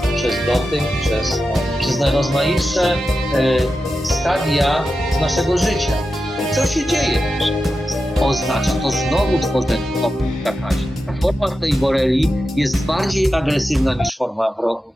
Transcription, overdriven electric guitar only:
0, 0, Header, 1, 2, 480
1, 0, Start_track
1, 0, Key_signature, -3, "minor"
1, 0, Tempo, 508044
1, 34, Time_signature, 4, 2, 24, 8
1, 13317, End_track
2, 0, Start_track
2, 0, Title_t, "Overdriven electric guitar"
2, 0, Program_c, 0, 29
2, 33, Note_on_c, 0, 62, 90
2, 261, Note_off_c, 0, 62, 0
2, 277, Note_on_c, 0, 58, 65
2, 503, Note_off_c, 0, 58, 0
2, 751, Note_on_c, 0, 60, 69
2, 1203, Note_off_c, 0, 60, 0
2, 1470, Note_on_c, 0, 58, 84
2, 1810, Note_off_c, 0, 58, 0
2, 1951, Note_on_c, 0, 65, 94
2, 2180, Note_off_c, 0, 65, 0
2, 2186, Note_on_c, 0, 63, 74
2, 2418, Note_off_c, 0, 63, 0
2, 2671, Note_on_c, 0, 60, 74
2, 3123, Note_off_c, 0, 60, 0
2, 3871, Note_on_c, 0, 65, 97
2, 4100, Note_off_c, 0, 65, 0
2, 4110, Note_on_c, 0, 63, 69
2, 4339, Note_off_c, 0, 63, 0
2, 4593, Note_on_c, 0, 60, 84
2, 5044, Note_off_c, 0, 60, 0
2, 5319, Note_on_c, 0, 63, 74
2, 5654, Note_off_c, 0, 63, 0
2, 5793, Note_on_c, 0, 65, 91
2, 6021, Note_off_c, 0, 65, 0
2, 6035, Note_on_c, 0, 63, 67
2, 6262, Note_off_c, 0, 63, 0
2, 6513, Note_on_c, 0, 60, 69
2, 6964, Note_off_c, 0, 60, 0
2, 7714, Note_on_c, 0, 65, 90
2, 7941, Note_off_c, 0, 65, 0
2, 7954, Note_on_c, 0, 63, 70
2, 8181, Note_off_c, 0, 63, 0
2, 8432, Note_on_c, 0, 60, 75
2, 8884, Note_off_c, 0, 60, 0
2, 9151, Note_on_c, 0, 63, 71
2, 9491, Note_off_c, 0, 63, 0
2, 13317, End_track
0, 0, End_of_file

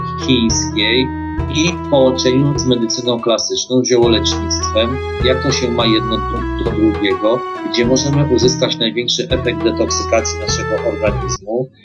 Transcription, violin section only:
0, 0, Header, 1, 2, 480
1, 0, Start_track
1, 0, Tempo, 587084
1, 1131, Time_signature, 9, 3, 24, 8
1, 9288, End_track
2, 0, Start_track
2, 0, Title_t, "Violin section"
2, 0, Program_c, 0, 48
2, 3306, Note_on_c, 0, 76, 74
2, 3747, Note_off_c, 0, 76, 0
2, 3785, Note_on_c, 0, 78, 77
2, 4012, Note_on_c, 0, 80, 92
2, 4020, Note_off_c, 0, 78, 0
2, 4248, Note_off_c, 0, 80, 0
2, 4248, Note_on_c, 0, 80, 91
2, 4347, Note_off_c, 0, 80, 0
2, 4347, Note_on_c, 0, 81, 91
2, 4731, Note_off_c, 0, 81, 0
2, 4748, Note_on_c, 0, 78, 81
2, 5188, Note_off_c, 0, 78, 0
2, 5210, Note_on_c, 0, 76, 72
2, 5452, Note_off_c, 0, 76, 0
2, 5454, Note_on_c, 0, 80, 76
2, 5814, Note_off_c, 0, 80, 0
2, 5827, Note_on_c, 0, 78, 83
2, 6420, Note_off_c, 0, 78, 0
2, 6431, Note_on_c, 0, 75, 66
2, 7349, Note_off_c, 0, 75, 0
2, 7614, Note_on_c, 0, 76, 73
2, 7720, Note_off_c, 0, 76, 0
2, 7730, Note_on_c, 0, 76, 67
2, 8068, Note_off_c, 0, 76, 0
2, 8088, Note_on_c, 0, 78, 71
2, 8330, Note_off_c, 0, 78, 0
2, 8330, Note_on_c, 0, 80, 81
2, 8571, Note_off_c, 0, 80, 0
2, 8572, Note_on_c, 0, 81, 78
2, 9051, Note_off_c, 0, 81, 0
2, 9051, Note_on_c, 0, 78, 81
2, 9288, Note_off_c, 0, 78, 0
2, 9288, End_track
0, 0, End_of_file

